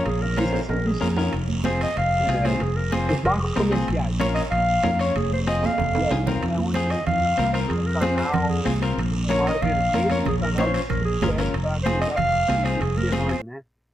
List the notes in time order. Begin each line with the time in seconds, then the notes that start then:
0.05 A#1 G#4, high conga, high timbale, long guiro
0.22 A#4
0.37 C#4 F4 A#4 C5, high conga, high timbale, short guiro
0.52 C5, high timbale, short guiro
0.69 A#1 A#4, high conga, high timbale, long guiro
0.87 G#4
1.01 F2 C#4 F4 A#4, high conga, short guiro
1.16 C#4 F4 A#4, low timbale, short guiro
1.33 F1, high conga, high timbale, long guiro
1.48 high conga
1.64 C4 F4 G#4 C5, high conga, high timbale, short guiro
1.81 D#5, high timbale, short guiro
1.95 F1 F5, high conga, high timbale
2.27 C2 C4 F4 G#4, high conga, high timbale, short guiro
2.44 C4 F4 G#4 C5, high conga, high timbale, short guiro
2.60 F1 G#4, high conga, high timbale, long guiro
2.76 A#4
2.92 C4 F4 G#4 C5, high conga, high timbale, short guiro
3.09 C5, high timbale, short guiro
3.24 F1 A#4, high conga, high timbale, long guiro
3.40 G#4
3.56 C2 C4 F4 A#4, high conga, high timbale, short guiro
3.71 C4 F4 G#4, high conga, high timbale, short guiro
3.88 A#1, high conga, high timbale, long guiro
4.20 C#4 F4 A#4 C#5, high conga, high timbale, short guiro
4.34 D#5, high timbale, short guiro
4.51 A#1 F5, high conga, high timbale, long guiro
4.83 F2 C#4 F4 A#4, high conga, high timbale, low timbale, short guiro
4.99 C#4 F4 C#5, high timbale, short guiro
5.16 F1 G#4, high conga, high timbale, long guiro
5.33 C5, high conga
5.47 C4 F4 G#4 D#5, high timbale, short guiro
5.63 F5, high conga, high timbale, short guiro
5.78 F1, low conga, high timbale, long guiro
5.95 high timbale
6.11 C2 C4 F4 G#4, low timbale, short guiro
6.27 C4 F4 A#4, low conga, low timbale, short guiro
6.43 F2, high conga, high timbale, long guiro
6.58 high conga
6.74 C4 F4 G#4 C5, high conga, high timbale, short guiro
6.90 D#5, high timbale, short guiro
7.06 F2 F5, high conga, low conga, high timbale, long guiro
7.38 C2 C4 F4 A#4, high conga, high timbale, short guiro
7.53 C4 F4 A#4 C5, high timbale, short guiro
7.68 F2 G#4, high conga, high timbale, long guiro
7.86 A#4
8.01 C4 F4 G#4 C5, high conga, high timbale, short guiro
8.17 C5, high timbale, short guiro
8.33 F2 A#4, high conga, low conga, high timbale, long guiro
8.49 G#4
8.65 C2 C4 F4 G#4, high conga, high timbale, short guiro
8.82 C4 F4 A#4, high timbale, short guiro
8.97 A#1, high conga, high timbale, long guiro
9.29 C#4 F4 A#4 C#5, high conga, high timbale, short guiro
9.47 D#5, high timbale, short guiro
9.62 A#1 F5, high conga, low conga, high timbale, long guiro
9.94 F2 C#4 F4 A#4, high conga, high timbale, short guiro
10.10 C#4 F4 A#4 C#5, high conga, high timbale, short guiro
10.25 A#1 G#4, high conga, low conga, high timbale, long guiro
10.43 A#4
10.58 C#4 F4 C5 C#5, high conga, high timbale, short guiro
10.74 C5, high timbale, short guiro
10.89 A#1 A#4, high conga, low conga, high timbale, long guiro
11.05 G#4
11.22 G1 C#4 F4 A#4, high conga, low conga, high timbale, short guiro
11.38 C#4 F4 A#4, high timbale, short guiro
11.53 F1, high conga, high timbale, long guiro
11.83 C4 F4 G#4 C5, high conga, high timbale, short guiro
12.01 D#5, high timbale, short guiro
12.16 F1 F5, high conga, low conga, high timbale, long guiro
12.48 C2 C4 F4 G#4, high conga, high timbale, short guiro
12.64 C4 F4 G#4 C5, high timbale, short guiro
12.80 F1 G#4, high conga, high timbale, long guiro
12.97 A#4, high conga
13.12 C4 F4 G#4 C5, high conga, high timbale, short guiro
13.29 C5, high timbale, short guiro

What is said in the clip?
Mercantis que se diz? É, os barcos comerciais. que ali é onde eles entram o canal, o Mar Vermelho, o canal de Suez para cruzar para o Mediterrâneo, né?